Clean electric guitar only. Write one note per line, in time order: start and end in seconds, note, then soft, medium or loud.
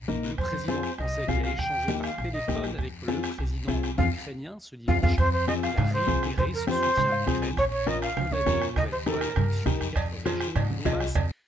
0.08 0.29 A#3 medium
0.08 0.29 D#4 medium
0.08 0.30 A#4 medium
0.68 0.89 C4 medium
0.68 0.90 F4 medium
0.68 0.90 G#4 medium
1.28 1.49 C4 medium
1.28 1.50 F4 medium
1.28 1.50 G#4 medium
1.88 2.09 A#3 medium
1.88 2.09 D#4 medium
1.88 2.10 G4 medium
2.48 2.69 A#3 medium
2.48 2.69 D#4 medium
2.48 2.70 G4 medium
3.08 3.29 C4 medium
3.08 3.29 F4 medium
3.08 3.30 G#4 medium
3.68 3.89 C4 medium
3.68 3.89 F4 medium
3.68 3.90 G#4 medium
3.98 4.08 C4 medium
3.98 4.08 F4 medium
3.98 4.08 G#4 medium
4.88 4.98 C4 medium
4.88 4.98 F4 medium
4.88 4.98 G#4 medium
5.03 5.13 C4 medium
5.03 5.13 F4 medium
5.03 5.13 G#4 loud
5.48 5.69 C4 medium
5.48 5.69 F4 medium
5.48 5.69 G#4 medium
6.07 6.28 C4 medium
6.07 6.29 F4 medium
6.07 6.29 G#4 medium
6.67 6.88 C4 medium
6.67 6.89 F4 medium
6.67 6.89 G4 medium
7.12 7.26 F5 medium
7.27 7.48 C4 medium
7.27 7.48 F4 medium
7.27 7.49 G#4 loud
7.27 7.55 G#5 medium
7.87 8.08 C#4 medium
7.87 8.08 F4 medium
7.87 8.08 A#4 medium
8.46 8.67 C#4 medium
8.46 8.68 F4 medium
8.46 8.68 A#4 medium
9.06 9.27 D#4 medium
9.06 9.28 G4 medium
9.06 9.28 A#4 medium
9.66 9.87 D#4 medium
9.66 9.87 G4 medium
9.66 9.87 A#4 medium
10.26 10.47 F4 loud
10.26 10.47 G#4 medium
10.26 10.47 C5 loud
10.85 11.06 F4 medium
10.85 11.06 G#4 medium
10.85 11.07 D#5 medium